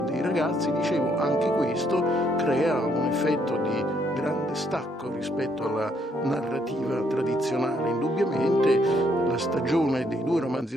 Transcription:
0.00 0.10 B1 soft
0.00 0.12 E3 soft
0.00 0.12 C4 medium
0.00 0.13 G4 soft
0.10 1.16 A1 medium
0.10 1.18 F3 soft
0.10 0.93 D4 medium
0.10 0.65 F4 soft
0.10 1.19 A4 soft
0.64 1.75 D5 medium
0.92 1.18 C4 medium
1.18 1.76 G1 soft
1.18 1.73 F3 soft
1.18 1.59 A3 medium
1.18 1.73 A4 soft
1.74 2.81 F1 medium
1.74 2.79 F3 medium
1.74 2.53 F4 medium
1.74 2.80 A4 soft
1.74 2.00 C5 soft
2.00 2.25 B4 medium
2.26 2.55 A4 medium
2.53 2.81 E4 medium
2.53 2.83 G4 medium
2.81 3.36 F1 medium
2.81 3.36 F3 soft
2.81 3.38 D4 medium
2.81 3.38 A4 medium
2.81 3.39 A4 soft
3.36 4.74 G1 medium
3.36 3.91 D3 soft
3.36 3.94 C4 medium
3.36 3.92 G4 soft
3.36 4.76 B4 medium
3.93 4.75 D3 soft
3.93 4.77 B3 medium
3.93 4.22 B4 medium
4.21 4.50 A4 medium
4.49 4.78 G4 soft
4.76 5.04 F4 soft
5.04 5.50 G1 soft
5.04 5.82 D4 medium
5.04 5.17 A#4 soft
5.32 5.58 G4 soft
5.59 5.75 D3 soft
5.59 5.88 A4 soft
5.59 5.75 A#4 soft
5.85 5.98 C4 soft
5.85 6.12 A#4 soft
6.12 6.28 D3 soft
6.12 6.70 A#3 medium
6.12 6.40 G4 soft
6.12 6.29 A#4 soft
6.41 6.68 F4 soft
6.68 7.13 C2 medium
6.68 7.21 D#4 soft
6.68 7.51 G4 medium
7.22 7.38 D#3 soft
7.22 7.77 D#4 medium
7.22 7.38 A#4 soft
7.50 7.77 F4 medium
7.76 7.92 D#3 soft
7.76 8.30 A#3 medium
7.76 8.04 F4 medium
7.76 7.92 A#4 soft
8.03 8.31 G4 medium
8.31 8.76 C2 medium
8.31 8.47 E3 soft
8.31 8.44 E4 medium
8.31 9.14 G4 medium
8.31 8.47 A#4 soft
8.59 8.71 C5 medium
8.85 9.30 F2 medium
8.85 9.01 D3 medium
8.85 9.01 A#4 soft
8.85 9.41 A#4 medium
9.12 9.39 F4 medium
9.39 9.87 F2 medium
9.39 9.55 F3 soft
9.39 9.95 A3 medium
9.39 9.68 A4 medium
9.39 9.55 C5 soft
9.68 9.95 G4 soft
9.96 10.44 A#1 soft
9.96 10.55 A3 medium
9.96 10.61 F4 soft
10.53 10.61 D3 soft
10.53 10.61 A#3 soft
10.53 10.61 D5 soft

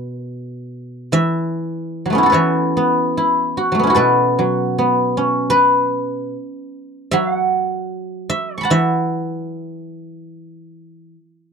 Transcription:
0.00 1.13 B2 soft
0.00 0.34 A4 medium
0.00 0.11 B4 medium
0.11 0.36 A#4 medium
0.36 1.11 A4 medium
1.12 2.32 E3 soft
1.12 2.34 E5 medium
2.06 2.24 F#3 soft
2.10 2.36 A3 soft
2.10 2.76 B3 soft
2.15 3.83 C#4 soft
2.15 3.17 E4 soft
2.23 3.57 F#4 soft
2.23 3.94 A4 soft
2.30 4.74 E3 medium
2.30 3.95 B4 soft
2.30 4.23 C#5 soft
2.34 4.06 E5 medium
2.77 3.78 B3 soft
3.17 3.86 E4 soft
3.57 3.89 F#4 soft
3.72 3.93 F#3 soft
3.72 4.02 A3 soft
3.79 4.78 B3 soft
3.79 5.17 C#4 soft
3.87 6.48 E4 soft
3.87 6.33 F#4 soft
3.95 6.34 B2 medium
3.95 6.14 A4 soft
3.95 5.50 B4 medium
4.39 5.95 F#3 soft
4.78 6.35 B3 soft
5.17 6.75 C#4 soft
5.50 7.55 B4 medium
7.11 9.49 F#3 medium
7.11 7.34 E5 medium
7.34 8.64 F#5 medium
8.30 8.55 E5 medium
8.55 8.71 C#5 medium
8.55 9.83 C#6 soft
8.61 10.25 F#5 medium
8.61 10.08 A5 soft
8.61 9.96 B5 soft
8.70 11.14 E3 medium
8.70 11.11 E5 medium

